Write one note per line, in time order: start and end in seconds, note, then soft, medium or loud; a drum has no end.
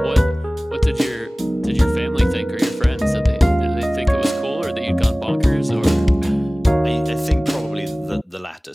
0.00 0.16 C#2 medium
0.00 0.18 A#4 medium
0.00 0.18 B4 loud
0.00 0.18 C5 medium
0.00 0.18 C#5 loud
0.00 0.18 D#5 loud
0.16 0.78 D#2 loud
0.16 0.30 B4 medium
0.16 kick loud
0.16 closed hi-hat medium
0.44 0.72 G#4 medium
0.57 closed hi-hat soft
0.71 1.09 A#4 medium
0.83 0.94 C#2 soft
0.83 kick medium
0.98 snare loud
0.98 closed hi-hat medium
1.39 1.57 C#2 soft
1.39 1.96 F#3 soft
1.39 1.96 B3 soft
1.39 1.97 D#4 medium
1.39 closed hi-hat medium
1.64 1.79 C#2 medium
1.79 2.16 D#2 medium
1.79 1.99 A#4 medium
1.79 kick medium
1.79 closed hi-hat medium
2.18 2.42 F2 medium
2.18 3.04 B4 medium
2.18 kick medium
2.18 closed hi-hat medium
2.59 snare loud
2.59 closed hi-hat medium
2.84 2.99 D#2 medium
2.84 kick medium
2.99 3.38 C#2 loud
2.99 3.43 D#5 loud
2.99 closed hi-hat medium
3.26 kick medium
3.41 4.03 D#2 loud
3.41 5.43 G#3 medium
3.41 5.44 C#4 medium
3.41 5.44 F4 medium
3.41 3.83 F5 loud
3.41 kick loud
3.41 closed hi-hat medium
3.81 4.08 D#5 medium
3.81 closed hi-hat medium
4.07 4.19 F2 soft
4.07 5.25 C#5 medium
4.07 kick medium
4.23 snare medium
4.23 closed hi-hat medium
4.63 4.81 F2 soft
4.63 closed hi-hat medium
4.88 5.02 F2 medium
5.03 kick medium
5.03 closed hi-hat medium
5.28 5.42 D#3 loud
5.43 5.67 C#3 loud
5.43 5.80 G#3 soft
5.43 5.81 C#4 soft
5.43 5.81 F4 medium
5.43 kick medium
5.43 closed hi-hat medium
5.69 5.83 A#2 medium
5.84 6.21 D#2 loud
5.84 6.62 F#3 medium
5.84 6.62 G#3 medium
5.84 6.62 C#4 medium
5.84 6.62 F4 medium
5.84 snare loud
5.84 closed hi-hat medium
6.08 kick loud
6.23 6.48 C#2 loud
6.23 closed hi-hat medium
6.65 7.27 D#2 medium
6.65 8.06 D#3 medium
6.65 8.06 D#4 medium
6.65 8.07 F#4 medium
6.65 8.07 C#5 medium
6.65 8.07 F5 medium
6.65 kick medium
6.65 closed hi-hat medium
7.06 closed hi-hat medium
7.31 7.43 C#2 soft
7.31 kick medium
7.47 snare medium
7.47 closed hi-hat medium
7.87 8.06 C#2 soft
7.87 closed hi-hat medium
8.12 8.22 C#2 medium